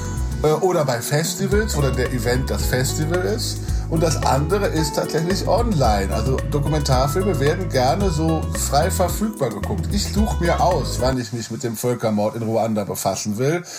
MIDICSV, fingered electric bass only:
0, 0, Header, 1, 2, 480
1, 0, Start_track
1, 0, Key_signature, 4, "minor"
1, 0, Tempo, 540541
1, 1350, Time_signature, 4, 2, 24, 8
1, 9883, End_track
2, 0, Start_track
2, 0, Title_t, "Fingered electric bass"
2, 0, Program_c, 0, 33
2, 0, Note_on_c, 0, 30, 89
2, 115, Note_off_c, 0, 30, 0
2, 149, Note_on_c, 0, 35, 101
2, 356, Note_off_c, 0, 35, 0
2, 1348, Note_on_c, 0, 37, 96
2, 1802, Note_off_c, 0, 37, 0
2, 1828, Note_on_c, 0, 32, 96
2, 2036, Note_off_c, 0, 32, 0
2, 2069, Note_on_c, 0, 37, 100
2, 2308, Note_on_c, 0, 32, 95
2, 2321, Note_off_c, 0, 37, 0
2, 3242, Note_off_c, 0, 32, 0
2, 3269, Note_on_c, 0, 32, 102
2, 3723, Note_off_c, 0, 32, 0
2, 3750, Note_on_c, 0, 39, 97
2, 3957, Note_off_c, 0, 39, 0
2, 3991, Note_on_c, 0, 32, 107
2, 4197, Note_off_c, 0, 32, 0
2, 4710, Note_on_c, 0, 32, 104
2, 5164, Note_off_c, 0, 32, 0
2, 5188, Note_on_c, 0, 37, 100
2, 5643, Note_off_c, 0, 37, 0
2, 5672, Note_on_c, 0, 32, 105
2, 5878, Note_off_c, 0, 32, 0
2, 5906, Note_on_c, 0, 37, 105
2, 6148, Note_on_c, 0, 32, 88
2, 6162, Note_off_c, 0, 37, 0
2, 7083, Note_off_c, 0, 32, 0
2, 7108, Note_on_c, 0, 40, 102
2, 7563, Note_off_c, 0, 40, 0
2, 7587, Note_on_c, 0, 35, 95
2, 7795, Note_off_c, 0, 35, 0
2, 7826, Note_on_c, 0, 40, 102
2, 8035, Note_off_c, 0, 40, 0
2, 8541, Note_on_c, 0, 40, 98
2, 8999, Note_off_c, 0, 40, 0
2, 9027, Note_on_c, 0, 37, 102
2, 9482, Note_off_c, 0, 37, 0
2, 9512, Note_on_c, 0, 32, 97
2, 9718, Note_off_c, 0, 32, 0
2, 9748, Note_on_c, 0, 37, 112
2, 9883, Note_off_c, 0, 37, 0
2, 9883, End_track
0, 0, End_of_file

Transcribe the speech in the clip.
Äh, oder bei Festivals, wo dann der Event das Festival ist. Und das andere ist tatsächlich online. Also Dokumentarfilme werden gerne so frei verfügbar geguckt. Ich suche mir aus, wann ich mich mit dem Völkermord in Ruanda befassen will.